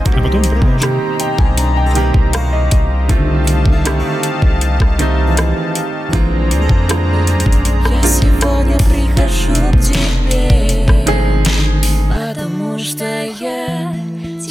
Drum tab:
HH |x-----x-----x-----x-----x-----x-----x-----x-----|x-----x-----x-----x-----x-----x-----x-----x-----|x-----x-----x-----x-x-x-x-----x-----x-----o-----|x-----x-----x-----x-----x-----x-----x-----o-----|
SD |------------r-----------------------r-----------|------------r--------------r--------r-----------|------------r--------------r--------r-----------|------------o--------------r--------o-----------|
BD |o--------o-----------o-----------o--------o-----|o--------o-----------o-----o--------------------|o--------o-----------o-----------o--------o-----|o--------o-----------o-----o--------------------|